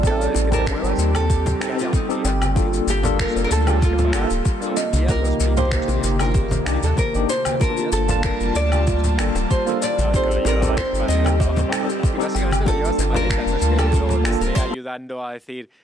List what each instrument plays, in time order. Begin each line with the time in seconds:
Already playing: analog synth bass A1
0.03 analog synth pad G3 C4 G4, tine electric piano C4 D#4 G4 A4, kalimba G4, kick, shaker
0.07 nylon-string guitar A4
0.21 shaker
0.34 analog synth bass A1, high bongo, shaker
0.51 tine electric piano C4 D#4 G4 A5, nylon-string guitar A#4, low conga, shaker
0.66 finger snap, kick, shaker
0.83 analog synth bass G1, shaker
0.97 analog synth bass D#2, high bongo, shaker
1.15 tine electric piano C4 D#4 G4 A4, nylon-string guitar A4, high conga, low woodblock, shaker
1.30 kalimba G4, kick, shaker
1.46 high bongo, high conga, low conga, shaker
1.61 tine electric piano C4 D#4 G4 A4, finger snap, low woodblock, shaker
1.79 nylon-string guitar F4, shaker
1.93 nylon-string guitar D#4, kalimba A4, kick, shaker
2.09 tine electric piano C4 D#4 G4 A4, high bongo, shaker
2.24 analog synth bass G1, kalimba G5, shaker
2.42 high conga, low woodblock, shaker
2.55 analog synth pad G3 A#3 F4 A4, tine electric piano A#3 D4 F4 A4, kalimba F4, kick, high bongo, shaker
2.73 shaker
2.87 analog synth bass G1, nylon-string guitar G4, shaker
3.03 tine electric piano A#3 D4 F4 A4, low conga, shaker
3.19 nylon-string guitar A#4, finger snap, kick, high bongo, shaker
3.35 analog synth bass F1, shaker
3.44 nylon-string guitar A#4
3.51 analog synth bass D2, nylon-string guitar A4, shaker
3.67 tine electric piano A#3 D4 F4 G4, high bongo, high conga, low woodblock, shaker
3.82 kalimba F4, nylon-string guitar F4, kick, shaker
3.98 low conga, shaker
4.13 analog synth bass G1, tine electric piano A#3 D4 F4 A4, nylon-string guitar G4, finger snap, low woodblock, shaker
4.29 analog synth bass D1, high bongo, shaker
4.45 kalimba G4, kick, shaker
4.61 tine electric piano A#3 D4 F4 A4, shaker
4.77 analog synth pad C3 D#3 A#3, kalimba D#5, high bongo, shaker
4.93 analog synth bass C2, high conga, shaker
5.08 tine electric piano A#3 D#4 G4, kalimba G4, nylon-string guitar A#4, kick, shaker
5.25 shaker
5.40 analog synth bass C2, high bongo, shaker
5.57 tine electric piano A#3 D#4 G4, nylon-string guitar C5, low conga, shaker
5.71 finger snap, kick, shaker
5.88 analog synth bass A#1, high bongo, shaker
6.03 analog synth bass G1, shaker
6.19 tine electric piano A#3 D4 D#4 F4, nylon-string guitar A#4, high conga, low woodblock, shaker
6.34 kalimba G4, kick, shaker
6.51 high bongo, high conga, low conga, shaker
6.65 analog synth bass C2, tine electric piano A#3 D4 D#4 G4, finger snap, low woodblock, shaker
6.83 analog synth bass D#2, nylon-string guitar A4, shaker
6.97 nylon-string guitar A#4, kalimba C5, kick, high bongo, shaker
7.14 analog synth bass G1, tine electric piano A#3 D4 D#4 G4, shaker
7.29 nylon-string guitar C5, shaker
7.45 high conga, low woodblock, shaker
7.60 analog synth pad G3 A#3 F4 A5, tine electric piano A#3 D4 F4 A5, kalimba F4, nylon-string guitar A#4, kick, shaker
7.77 high bongo, shaker
7.92 analog synth bass G1, nylon-string guitar A4, shaker
8.08 tine electric piano A#3 D4 F4 A5, low conga, shaker
8.23 nylon-string guitar A#4, finger snap, kick, high bongo, shaker
8.40 analog synth bass F1, shaker
8.55 analog synth bass D2, nylon-string guitar D5, shaker
8.71 tine electric piano A#3 D4 F4 G4, high conga, low woodblock, shaker
8.87 kalimba F4, kick, high bongo, shaker
9.04 low conga, shaker
9.18 analog synth bass G1, tine electric piano A#3 D4 F4 A4, finger snap, low woodblock, shaker
9.35 analog synth bass D1, high bongo, shaker
9.51 kalimba G4, nylon-string guitar C5, kick, shaker
9.66 tine electric piano A#3 D4 F4 A4, shaker
9.82 kalimba D5, nylon-string guitar D5, shaker
9.98 analog synth bass A1, high bongo, high conga, shaker
10.12 analog synth pad G3 C4 G4, tine electric piano C4 D#4 G4 A4, kalimba G4, nylon-string guitar C5, kick, shaker
10.31 shaker
10.45 analog synth bass A1, nylon-string guitar A#4, high bongo, shaker
10.61 tine electric piano C4 D#4 G4 A4, low conga, shaker
10.77 nylon-string guitar C5, finger snap, kick, shaker
10.93 analog synth bass G1, shaker
11.08 analog synth bass D#2, nylon-string guitar D#5, high bongo, shaker
11.25 tine electric piano C4 D#4 G4 A4, high conga, low woodblock, shaker
11.40 kalimba G4, kick, shaker
11.56 high bongo, high conga, low conga, shaker
11.70 tine electric piano C4 D#4 G4 A4, finger snap, low woodblock, shaker
11.89 shaker
12.03 kalimba A4, kick, shaker
12.18 tine electric piano C4 D#4 G4 A4, high bongo, shaker
12.35 analog synth bass G1, kalimba G5, shaker
12.51 high conga, low woodblock, shaker
12.65 analog synth pad G3 A#3 F4 A5, tine electric piano A#3 D4 F4 A4, kalimba F4, nylon-string guitar A4, kick, high bongo, shaker
12.85 shaker
12.98 analog synth bass G1, shaker
13.13 tine electric piano A#3 D4 F4 A5, nylon-string guitar A#4, low conga, shaker
13.30 finger snap, kick, high bongo, shaker
13.46 analog synth bass F1, shaker
13.61 analog synth bass D2, shaker
13.76 tine electric piano A#3 D4 F4 G4, nylon-string guitar A4, high bongo, high conga, low woodblock, shaker
13.92 kalimba F4, kick, shaker
14.09 low conga, shaker
14.24 analog synth bass G1, tine electric piano A#3 D4 F4 A4, finger snap, low woodblock, shaker
14.40 analog synth bass D1, nylon-string guitar A#4, high bongo, shaker
14.55 kalimba G4, nylon-string guitar C5, kick, shaker
14.71 tine electric piano A#3